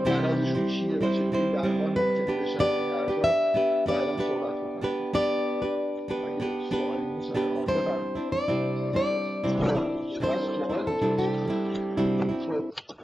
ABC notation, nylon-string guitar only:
X:1
M:4/4
L:1/16
Q:"Swing 16ths" 1/4=94
K:Clyd
V:1 name="Nylon-string guitar"
[C,E,G,CEc]3 [G,CEc]3 [G,CEc]2 [G,CEc]2 [G,CE]4 [B,DGB]2 | [B,DGB]3 [DGB]3 [B,DGB]2 [B,DGB]2 [B,DGB]4 [B,DGB]2 | [B,DGB]3 [DGB]3 [B,DGB]2 [B,DGB]2 [B,DGB]4 [B,DGB]2 | [G,CDE]3 [CDE]2 [C,G,CDE]3 [G,CDE]3 [C,G,CDE]2 [CDE]3 |
[G,CDE]3 [CDE]2 [C,G,CDE]3 [G,CDE]3 [C,G,CDE]2 [CDE]3 |]